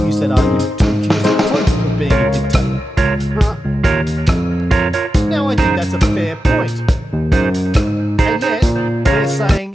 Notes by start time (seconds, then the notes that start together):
Already playing: G#2
0.16 cabasa
0.37 F#2 C4 D#4 G#4 C5, kick, closed hi-hat, cabasa
0.59 closed hi-hat, cabasa
0.80 G#2, kick, snare, cabasa
1.03 cabasa
1.10 snare
1.24 C4 D#4 G#4 C5, snare, cabasa
1.39 snare
1.46 G#4 C5, cabasa
1.54 snare
1.67 A#1, kick, closed hi-hat
2.10 C#2 C#4 F4 A#4 C#5, kick, closed hi-hat
2.34 closed hi-hat
2.53 C2, kick, cross-stick, closed hi-hat
2.97 C#2 F4 A#4 C#5, kick, closed hi-hat
3.20 closed hi-hat
3.41 kick, closed hi-hat
3.65 C#2
3.84 D#2 F4 A#4 C#5, kick, closed hi-hat
4.07 closed hi-hat
4.27 F2, kick, cross-stick, closed hi-hat
4.71 F4 A#4 C#5, kick, closed hi-hat
4.93 F4 A#4 C#5, closed hi-hat
5.14 G#2, kick, closed hi-hat
5.58 F#2 D#4 G#4 C5, kick, cross-stick, closed hi-hat
5.82 closed hi-hat
6.01 G#2, kick, cross-stick, closed hi-hat
6.45 A#2 D#4 G#4 C5, kick, closed hi-hat
6.68 closed hi-hat
6.88 kick, closed hi-hat
7.13 D#2
7.32 F#2 D#4 G#4 C5, kick, closed hi-hat
7.54 closed hi-hat
7.74 G#2, kick, cross-stick, closed hi-hat
8.19 D#4 G#4 C5, kick, closed hi-hat
8.41 D#4 G#4 C5, closed hi-hat
8.62 A#2, kick, closed hi-hat
9.05 C#3 C#4 F4 A#4 C#5, kick, closed hi-hat
9.29 closed hi-hat
9.49 D#2, kick, cross-stick, closed hi-hat